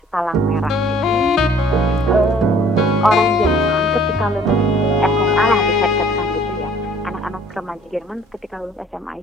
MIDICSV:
0, 0, Header, 1, 5, 480
1, 0, Start_track
1, 0, Tempo, 343446
1, 477, Time_signature, 3, 2, 24, 8
1, 12359, End_track
2, 0, Start_track
2, 0, Title_t, "Upright piano"
2, 0, Program_c, 0, 0
2, 465, Note_on_c, 0, 51, 54
2, 473, Note_on_c, 0, 56, 49
2, 479, Note_on_c, 0, 61, 50
2, 481, Note_on_c, 0, 66, 52
2, 488, Note_on_c, 0, 70, 57
2, 744, Note_off_c, 0, 51, 0
2, 747, Note_off_c, 0, 56, 0
2, 750, Note_off_c, 0, 61, 0
2, 751, Note_off_c, 0, 66, 0
2, 755, Note_off_c, 0, 70, 0
2, 2398, Note_on_c, 0, 53, 49
2, 2399, Note_on_c, 0, 58, 47
2, 2404, Note_on_c, 0, 63, 49
2, 2408, Note_on_c, 0, 68, 45
2, 2417, Note_on_c, 0, 71, 55
2, 2672, Note_off_c, 0, 53, 0
2, 2673, Note_off_c, 0, 58, 0
2, 2675, Note_off_c, 0, 63, 0
2, 2678, Note_off_c, 0, 68, 0
2, 2682, Note_off_c, 0, 71, 0
2, 2885, Note_on_c, 0, 59, 53
2, 2887, Note_on_c, 0, 54, 60
2, 2892, Note_on_c, 0, 65, 59
2, 2896, Note_on_c, 0, 70, 54
2, 2902, Note_on_c, 0, 73, 61
2, 3156, Note_off_c, 0, 59, 0
2, 3158, Note_off_c, 0, 54, 0
2, 3160, Note_off_c, 0, 65, 0
2, 3162, Note_off_c, 0, 70, 0
2, 3165, Note_off_c, 0, 73, 0
2, 3366, Note_on_c, 0, 53, 52
2, 3375, Note_on_c, 0, 46, 46
2, 3378, Note_on_c, 0, 63, 47
2, 3381, Note_on_c, 0, 68, 45
2, 3384, Note_on_c, 0, 71, 57
2, 3828, Note_off_c, 0, 53, 0
2, 3832, Note_off_c, 0, 46, 0
2, 3833, Note_off_c, 0, 63, 0
2, 3835, Note_off_c, 0, 68, 0
2, 3837, Note_off_c, 0, 71, 0
2, 3853, Note_on_c, 0, 51, 58
2, 3858, Note_on_c, 0, 56, 49
2, 3862, Note_on_c, 0, 61, 56
2, 3866, Note_on_c, 0, 66, 49
2, 3875, Note_on_c, 0, 71, 65
2, 4121, Note_off_c, 0, 51, 0
2, 4124, Note_off_c, 0, 56, 0
2, 4126, Note_off_c, 0, 61, 0
2, 4128, Note_off_c, 0, 66, 0
2, 4132, Note_off_c, 0, 71, 0
2, 4801, Note_on_c, 0, 49, 57
2, 4805, Note_on_c, 0, 54, 49
2, 4806, Note_on_c, 0, 59, 52
2, 4810, Note_on_c, 0, 65, 52
2, 4819, Note_on_c, 0, 68, 63
2, 5076, Note_off_c, 0, 49, 0
2, 5078, Note_off_c, 0, 54, 0
2, 5079, Note_off_c, 0, 59, 0
2, 5081, Note_off_c, 0, 65, 0
2, 5085, Note_off_c, 0, 68, 0
2, 6222, Note_on_c, 0, 44, 59
2, 6234, Note_on_c, 0, 51, 56
2, 6239, Note_on_c, 0, 59, 53
2, 6249, Note_on_c, 0, 61, 56
2, 6255, Note_on_c, 0, 66, 55
2, 6268, Note_on_c, 0, 58, 60
2, 6734, Note_on_c, 0, 73, 45
2, 6839, Note_on_c, 0, 77, 41
2, 6960, Note_on_c, 0, 80, 41
2, 7080, Note_on_c, 0, 83, 38
2, 7220, Note_on_c, 0, 87, 36
2, 7370, Note_on_c, 0, 90, 35
2, 7539, Note_on_c, 0, 94, 35
2, 7705, Note_on_c, 0, 97, 31
2, 10426, Note_off_c, 0, 44, 0
2, 10437, Note_off_c, 0, 51, 0
2, 10442, Note_off_c, 0, 59, 0
2, 10452, Note_off_c, 0, 61, 0
2, 10458, Note_off_c, 0, 66, 0
2, 10472, Note_off_c, 0, 58, 0
2, 10881, Note_off_c, 0, 73, 0
2, 10987, Note_off_c, 0, 77, 0
2, 11107, Note_off_c, 0, 80, 0
2, 11228, Note_off_c, 0, 83, 0
2, 11367, Note_off_c, 0, 87, 0
2, 11486, Note_off_c, 0, 90, 0
2, 11570, Note_off_c, 0, 94, 0
2, 11653, Note_off_c, 0, 97, 0
2, 12359, End_track
3, 0, Start_track
3, 0, Title_t, "Tenor saxophone"
3, 0, Program_c, 1, 66
3, 974, Note_on_c, 1, 61, 83
3, 1441, Note_on_c, 1, 65, 101
3, 1462, Note_off_c, 1, 61, 0
3, 1910, Note_off_c, 1, 65, 0
3, 1918, Note_on_c, 1, 63, 84
3, 2055, Note_off_c, 1, 63, 0
3, 2213, Note_on_c, 1, 61, 80
3, 3124, Note_off_c, 1, 61, 0
3, 3875, Note_on_c, 1, 61, 75
3, 4308, Note_off_c, 1, 61, 0
3, 4346, Note_on_c, 1, 65, 98
3, 4843, Note_on_c, 1, 63, 88
3, 4864, Note_off_c, 1, 65, 0
3, 6088, Note_off_c, 1, 63, 0
3, 6270, Note_on_c, 1, 68, 85
3, 10197, Note_off_c, 1, 68, 0
3, 12359, End_track
4, 0, Start_track
4, 0, Title_t, "Upright bass"
4, 0, Program_c, 2, 32
4, 484, Note_on_c, 2, 32, 68
4, 1690, Note_off_c, 2, 32, 0
4, 1920, Note_on_c, 2, 35, 73
4, 3307, Note_off_c, 2, 35, 0
4, 3367, Note_on_c, 2, 32, 76
4, 4751, Note_off_c, 2, 32, 0
4, 4798, Note_on_c, 2, 39, 77
4, 5706, Note_off_c, 2, 39, 0
4, 5774, Note_on_c, 2, 31, 65
4, 6217, Note_off_c, 2, 31, 0
4, 6247, Note_on_c, 2, 32, 73
4, 10394, Note_off_c, 2, 32, 0
4, 12359, End_track
5, 0, Start_track
5, 0, Title_t, "Muted upright bass strokes"
5, 1751, Note_on_c, 9, 29, 35
5, 1891, Note_off_c, 9, 29, 0
5, 12359, End_track
0, 0, End_of_file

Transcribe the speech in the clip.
palang merah jadi eh, orang Jerman ketika lulus SMA lah bisa dikatakan gitu ya anak-anak remaja Jerman ketika lulus SMA